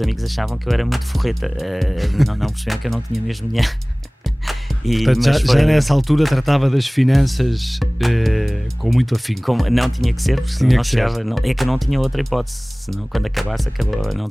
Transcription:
0.04 808-style bass A#1, kick, closed hi-hat
0.26 closed hi-hat
0.48 closed hi-hat
0.71 808-style bass A#1, kick, closed hi-hat
0.93 808-style bass C2, clap, closed hi-hat
1.15 808-style bass A#1, kick, closed hi-hat
1.37 closed hi-hat
1.59 closed hi-hat
1.82 808-style bass A#1, kick, closed hi-hat
2.04 808-style bass A#1, kick, closed hi-hat
2.26 closed hi-hat
2.48 closed hi-hat
2.71 clap, closed hi-hat
2.92 closed hi-hat
3.15 closed hi-hat
3.37 closed hi-hat
3.59 808-style bass F1, kick, closed hi-hat
3.82 closed hi-hat
4.04 closed hi-hat
4.26 808-style bass F1, kick, closed hi-hat
4.48 clap, closed hi-hat
4.70 808-style bass F1, kick, closed hi-hat
4.93 closed hi-hat
5.15 closed hi-hat
5.37 808-style bass F1, kick, closed hi-hat
5.59 808-style bass F1, kick, closed hi-hat
5.82 closed hi-hat
6.04 closed hi-hat
6.26 clap, closed hi-hat
6.48 closed hi-hat
7.15 808-style bass A#1, kick, closed hi-hat, crash
7.37 closed hi-hat
7.59 closed hi-hat
7.82 808-style bass A#1, kick, cross-stick
8.04 808-style bass C2, clap, closed hi-hat
8.26 808-style bass A#1, kick, closed hi-hat
8.48 closed hi-hat
8.70 closed hi-hat
8.93 closed hi-hat
9.15 closed hi-hat
9.37 closed hi-hat
9.59 808-style bass A#1, kick, cross-stick, open hi-hat
9.82 clap, closed hi-hat
10.04 808-style bass A#1, kick, closed hi-hat
10.26 808-style bass A#1, kick, closed hi-hat
10.37 cross-stick
10.48 closed hi-hat
10.59 808-style bass A#2
10.70 808-style bass F1, kick, closed hi-hat
10.93 closed hi-hat
11.15 closed hi-hat
11.37 808-style bass F1, kick, cross-stick
11.59 clap, closed hi-hat
11.81 808-style bass F1, kick, closed hi-hat
12.04 closed hi-hat
12.26 closed hi-hat
12.48 closed hi-hat
12.71 closed hi-hat
12.93 closed hi-hat
13.15 808-style bass F1, kick, cross-stick
13.37 clap, closed hi-hat
13.59 808-style bass F1, kick, closed hi-hat
13.81 808-style bass F1, kick, closed hi-hat
13.93 cross-stick
14.04 closed hi-hat
14.11 closed hi-hat

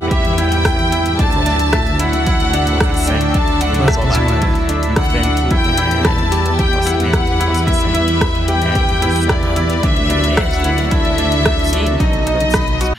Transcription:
Already playing: detuned saw bass E2, analog synth pad G3 E4 B4 E5, grand piano E4 G4 B5
0.11 grand piano G4, violin section E5, kick, closed hi-hat
0.25 closed hi-hat
0.38 grand piano E4, violin section G5, closed hi-hat
0.52 closed hi-hat
0.65 grand piano E4, kick, cross-stick, closed hi-hat
0.79 closed hi-hat
0.92 grand piano E4, closed hi-hat
1.06 closed hi-hat
1.19 detuned saw bass D2, analog synth pad F#3, grand piano D4, violin section A5, kick, closed hi-hat
1.32 closed hi-hat
1.46 grand piano D4, closed hi-hat
1.59 closed hi-hat
1.73 analog synth pad D4, grand piano E5, kick, cross-stick, closed hi-hat
1.87 closed hi-hat
1.99 grand piano E4, violin section F#5, closed hi-hat
2.13 closed hi-hat
2.26 grand piano E4, kick, closed hi-hat
2.37 analog synth pad A4, closed hi-hat
2.53 grand piano D4, closed hi-hat
2.67 closed hi-hat
2.80 grand piano D4, kick, cross-stick, closed hi-hat
2.94 closed hi-hat
3.06 grand piano D4, violin section G5, closed hi-hat
3.21 closed hi-hat
3.34 grand piano D4, violin section A5, kick, closed hi-hat
3.48 closed hi-hat
3.61 grand piano D4, violin section F#5, closed hi-hat
3.74 closed hi-hat
3.88 grand piano E5, violin section A5, kick, cross-stick, closed hi-hat
4.02 closed hi-hat
4.15 grand piano E4, closed hi-hat
4.28 closed hi-hat
4.42 grand piano E4, kick, closed hi-hat
4.55 closed hi-hat
4.69 grand piano D4, closed hi-hat
4.83 closed hi-hat
4.96 grand piano D4, violin section F#5, kick, cross-stick, closed hi-hat
5.10 closed hi-hat
5.23 grand piano D4, closed hi-hat
5.37 closed hi-hat
5.50 detuned saw bass E2, analog synth pad G3, grand piano E4, violin section G5, kick, closed hi-hat
5.64 closed hi-hat
5.72 analog synth pad E4
5.77 grand piano E4, closed hi-hat
5.84 analog synth pad B4
5.91 closed hi-hat
6.05 violin section A5, grand piano B5, kick, cross-stick, closed hi-hat
6.18 closed hi-hat
6.32 grand piano G4, closed hi-hat
6.46 closed hi-hat
6.59 grand piano G4, violin section G5, kick, closed hi-hat
6.73 closed hi-hat
6.86 grand piano E4, violin section F#5, closed hi-hat
6.93 violin section G5
6.99 violin section F#5, closed hi-hat
7.13 grand piano E4, kick, cross-stick, closed hi-hat
7.27 closed hi-hat
7.40 grand piano E4, closed hi-hat
7.54 closed hi-hat
7.67 grand piano E4, violin section E5, kick, closed hi-hat
7.81 closed hi-hat
7.94 grand piano E4, closed hi-hat
8.08 closed hi-hat
8.21 grand piano B5, kick, cross-stick, closed hi-hat
8.35 closed hi-hat
8.48 grand piano G4, violin section G5, closed hi-hat
8.62 closed hi-hat
8.75 grand piano G4, kick, closed hi-hat
8.89 closed hi-hat
9.02 grand piano E4, closed hi-hat
9.16 closed hi-hat
9.29 grand piano E4, violin section D5, kick, cross-stick, closed hi-hat
9.43 closed hi-hat
9.56 grand piano E4, closed hi-hat
9.70 closed hi-hat
9.83 detuned saw bass D2, analog synth pad F#3, grand piano D4, violin section E5, kick, closed hi-hat
9.90 analog synth pad D4
9.96 closed hi-hat
10.10 grand piano D4, closed hi-hat
10.24 closed hi-hat
10.37 grand piano E5, violin section F#5, kick, cross-stick, closed hi-hat
10.51 closed hi-hat
10.64 grand piano E4, closed hi-hat
10.70 analog synth pad A4
10.78 closed hi-hat
10.91 grand piano E4, violin section E5, kick, closed hi-hat
11.05 closed hi-hat
11.18 grand piano D4, closed hi-hat
11.32 closed hi-hat
11.46 grand piano D4, kick, cross-stick, closed hi-hat
11.59 closed hi-hat
11.73 grand piano D4, closed hi-hat
11.86 closed hi-hat
11.99 detuned saw bass B1, grand piano D#4, violin section D#5, kick, closed hi-hat
12.07 analog synth pad D#4
12.13 closed hi-hat
12.27 grand piano D#4, closed hi-hat
12.40 closed hi-hat
12.54 grand piano B5, kick, cross-stick, closed hi-hat
12.64 analog synth pad D#5, closed hi-hat
12.81 grand piano F#4, closed hi-hat

